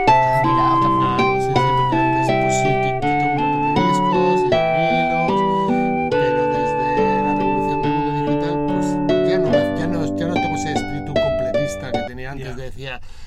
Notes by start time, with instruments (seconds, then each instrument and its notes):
Already playing: flute F#5
0.07 nylon-string guitar C3 A5, flute E5
0.44 nylon-string guitar E4, flute C6
0.81 nylon-string guitar G3
1.18 nylon-string guitar G4 G5
1.55 nylon-string guitar C3 F#5, flute B5
1.92 nylon-string guitar E4, flute A5
2.28 nylon-string guitar G3 E5, flute G5
2.65 nylon-string guitar G4
3.01 nylon-string guitar D3, flute F#5
3.38 nylon-string guitar C4, flute A5
3.76 nylon-string guitar F#3 F#5, flute B5
4.13 nylon-string guitar F#4, flute A5
4.51 nylon-string guitar E3 E5, flute G5
4.90 nylon-string guitar B3
5.28 nylon-string guitar G3 G4, flute B5
5.68 nylon-string guitar B3, flute G5
6.11 nylon-string guitar D3 B4, flute A5
6.54 nylon-string guitar D4
6.97 nylon-string guitar G3 A4
7.40 nylon-string guitar G4
7.83 nylon-string guitar D3
8.27 nylon-string guitar D4
8.68 nylon-string guitar F#3
9.09 nylon-string guitar F#4 E5
9.46 nylon-string guitar G2 B3
9.50 nylon-string guitar D4 D5
10.36 nylon-string guitar G5
10.76 nylon-string guitar F#5
11.16 nylon-string guitar E5
11.54 nylon-string guitar D5
11.94 nylon-string guitar F#5